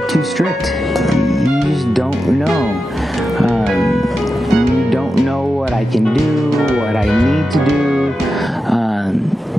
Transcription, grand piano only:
0.11 0.41 B3 soft
0.11 0.41 C#4 soft
0.11 0.41 F#4 soft
0.11 0.41 A#4 medium
0.96 1.10 B3 medium
0.96 1.11 D#4 medium
0.96 1.11 F4 medium
0.96 1.11 A#4 medium
3.15 3.45 A#3 soft
3.15 3.46 C#4 soft
3.15 3.46 F4 soft
3.15 3.46 G#4 medium
4.49 5.14 A#3 medium
4.49 5.14 C#4 medium
4.49 5.14 E4 medium
4.49 5.14 G#4 medium
6.52 6.68 G#3 medium
6.52 6.67 B3 medium
6.52 6.68 C#4 medium
6.52 6.68 D#4 medium
6.52 6.68 F#4 medium
7.52 7.68 G#3 medium
7.52 7.68 B3 medium
7.52 7.68 D#4 medium
7.52 7.68 F4 medium
7.52 7.69 G4 medium
8.19 8.47 G#3 medium
8.19 8.47 B3 medium
8.19 8.47 D#4 medium
8.19 8.47 F4 medium
8.19 8.47 G4 medium

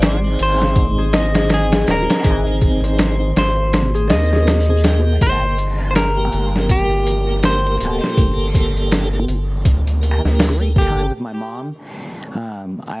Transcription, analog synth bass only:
0.00 0.37 G#1 medium
0.41 1.85 G#1 medium
1.88 2.07 D#1 loud
2.25 3.33 G#1 medium
3.37 4.12 G#1 medium
4.11 5.18 D#2 medium
5.22 6.30 G1 medium
6.34 7.78 G1 loud
7.82 8.00 D1 medium
8.18 9.26 G1 loud
9.29 9.67 G1 loud
9.66 10.20 D2 medium
10.25 10.76 D2 medium
10.77 11.11 G1 medium

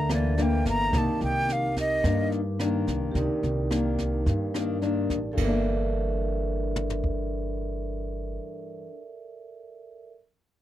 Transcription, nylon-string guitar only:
0.00 0.90 D3 soft
0.10 0.33 E3 medium
0.10 0.33 A#3 soft
0.10 0.34 D4 medium
0.38 0.89 E3 medium
0.38 0.89 A#3 medium
0.38 0.89 D4 medium
0.93 2.01 C3 soft
0.93 1.68 D#3 soft
0.93 1.68 A#3 soft
0.93 1.68 D4 medium
2.04 3.12 G2 soft
2.04 2.40 D#3 medium
2.04 2.40 A#3 medium
2.04 2.40 D4 medium
2.60 3.66 D#3 medium
2.60 3.66 A#3 soft
2.60 3.67 D4 medium
3.15 4.24 C3 soft
3.70 4.49 D#3 soft
3.70 4.50 A#3 soft
3.70 4.50 D4 medium
4.26 5.32 G2 soft
4.54 4.78 D#3 soft
4.54 4.78 A#3 soft
4.54 4.78 D4 medium
4.82 5.18 D#3 soft
4.82 5.18 A#3 soft
4.82 5.18 D4 medium
5.33 8.83 G2 soft
5.39 8.89 E3 medium
5.44 8.94 A#3 medium
5.48 8.98 D4 medium

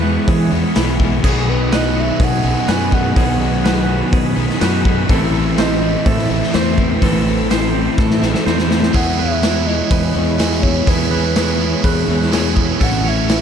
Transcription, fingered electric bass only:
0.00 0.17 E2 loud
0.28 0.49 E3 loud
0.52 0.63 E2 loud
0.77 1.19 B1 medium
1.24 2.10 B1 loud
2.20 2.41 B2 medium
2.44 2.55 B1 loud
2.69 3.11 F#2 medium
3.16 4.02 B1 loud
4.13 4.34 B2 loud
4.37 4.47 B1 medium
4.62 5.04 F#2 medium
5.10 5.95 A1 loud
6.06 6.27 A2 loud
6.31 6.41 A1 loud
6.55 6.97 E2 medium
7.02 7.88 A1 loud
7.98 8.20 A2 loud
8.23 8.33 A1 medium
8.47 8.89 E2 medium
8.95 9.80 E2 loud
9.91 10.13 E2 medium
10.16 10.80 E2 medium
10.87 11.73 E2 loud
11.84 12.06 E2 loud
12.08 12.73 E2 medium
12.81 13.41 A1 loud

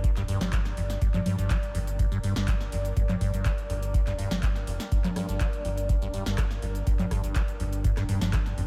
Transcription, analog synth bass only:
0.00 0.13 G1 medium
0.17 0.36 D1 medium
0.41 0.74 G1 medium
0.77 0.97 G1 medium
1.02 1.12 G1 medium
1.39 1.48 G1 medium
1.75 2.08 G1 medium
2.12 2.31 D1 medium
2.36 2.69 G1 medium
2.72 2.92 G1 medium
2.97 3.07 G1 medium
3.34 3.43 G1 medium
3.70 4.03 G1 medium
4.07 4.26 D1 medium
4.31 4.64 G1 medium
4.68 4.78 F1 loud
4.92 5.02 G1 loud
5.29 5.38 G1 medium
5.65 5.98 G1 medium
6.02 6.22 D1 medium
6.26 6.59 G1 medium
6.62 6.82 G1 loud
6.87 6.97 G1 medium
7.24 7.33 G1 medium
7.60 7.93 G1 medium
7.97 8.17 D1 medium
8.21 8.54 G1 medium
8.58 8.66 G1 medium

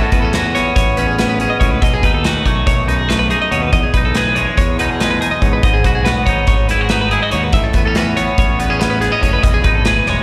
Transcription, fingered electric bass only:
0.13 0.65 E2 medium
0.76 1.45 A1 medium
1.61 1.78 C#2 medium
1.83 2.00 B1 medium
2.04 2.38 D#2 medium
2.46 2.63 B1 medium
2.67 3.36 B1 medium
3.51 3.69 D#2 medium
3.74 3.82 E2 loud
3.94 4.46 B1 medium
4.58 5.27 E2 medium
5.42 5.59 G#2 medium
5.64 5.81 G#1 medium
5.85 6.19 B1 medium
6.27 6.44 G#1 medium
6.48 7.17 G#1 medium
7.33 7.50 D#2 medium
7.54 7.63 A1 loud
7.74 8.26 E2 medium
8.38 9.07 A1 medium
9.23 9.40 F#1 medium
9.44 9.62 E1 medium
9.65 10.00 G#1 medium
10.07 10.23 E1 medium

